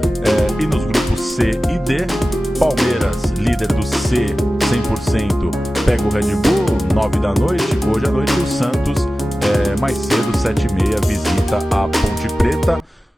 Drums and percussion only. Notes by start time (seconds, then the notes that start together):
0.03 kick, closed hi-hat
0.15 closed hi-hat
0.26 snare, clap, closed hi-hat
0.38 kick, closed hi-hat
0.49 closed hi-hat
0.61 closed hi-hat
0.72 kick, closed hi-hat
0.95 snare, clap, closed hi-hat
1.07 closed hi-hat
1.18 closed hi-hat
1.30 closed hi-hat
1.41 kick, closed hi-hat
1.53 closed hi-hat
1.64 kick, closed hi-hat
1.87 closed hi-hat
1.99 closed hi-hat
2.09 snare, clap, closed hi-hat
2.22 kick, closed hi-hat
2.32 closed hi-hat
2.45 closed hi-hat
2.55 closed hi-hat, open hi-hat
2.63 closed hi-hat
2.71 closed hi-hat
2.78 snare, clap, closed hi-hat
2.90 closed hi-hat
3.01 kick, closed hi-hat
3.13 closed hi-hat
3.24 kick, closed hi-hat
3.36 closed hi-hat
3.47 kick, closed hi-hat
3.53 closed hi-hat
3.59 closed hi-hat
3.64 closed hi-hat
3.70 kick, closed hi-hat
3.82 closed hi-hat
3.93 snare, clap, closed hi-hat
4.05 kick, closed hi-hat
4.16 closed hi-hat
4.28 closed hi-hat
4.39 kick, closed hi-hat
4.61 snare, clap, closed hi-hat
4.74 closed hi-hat
4.84 closed hi-hat
4.96 closed hi-hat
5.07 kick, closed hi-hat
5.19 closed hi-hat
5.30 kick, closed hi-hat
5.53 closed hi-hat
5.65 closed hi-hat
5.76 snare, clap, closed hi-hat
5.88 kick, closed hi-hat
5.99 closed hi-hat
6.11 closed hi-hat
6.22 open hi-hat
6.45 snare, clap, closed hi-hat
6.57 closed hi-hat
6.67 kick, closed hi-hat
6.80 closed hi-hat
6.90 kick, closed hi-hat
7.02 closed hi-hat
7.13 kick, closed hi-hat
7.36 kick, closed hi-hat
7.48 closed hi-hat
7.59 snare, clap, closed hi-hat
7.71 kick, closed hi-hat
7.82 closed hi-hat
7.94 closed hi-hat
8.05 kick, closed hi-hat
8.28 snare, clap, closed hi-hat
8.40 closed hi-hat
8.51 closed hi-hat
8.63 closed hi-hat
8.73 kick, closed hi-hat
8.86 closed hi-hat
8.96 kick, closed hi-hat
9.19 closed hi-hat
9.31 closed hi-hat
9.42 snare, clap, closed hi-hat
9.54 kick, closed hi-hat
9.65 closed hi-hat
9.77 closed hi-hat
9.88 closed hi-hat, open hi-hat
9.96 closed hi-hat
10.03 closed hi-hat
10.11 snare, clap, closed hi-hat
10.23 closed hi-hat
10.34 kick, closed hi-hat
10.46 closed hi-hat
10.57 kick, closed hi-hat
10.69 closed hi-hat
10.80 kick, closed hi-hat
10.86 closed hi-hat
10.92 closed hi-hat
10.97 closed hi-hat
11.03 kick, closed hi-hat, crash
11.15 closed hi-hat
11.25 snare, clap, closed hi-hat
11.38 kick, closed hi-hat
11.48 closed hi-hat
11.61 closed hi-hat
11.71 kick, closed hi-hat
11.94 snare, clap, closed hi-hat
12.06 closed hi-hat
12.17 closed hi-hat
12.29 closed hi-hat
12.40 kick, closed hi-hat
12.52 closed hi-hat
12.63 kick, closed hi-hat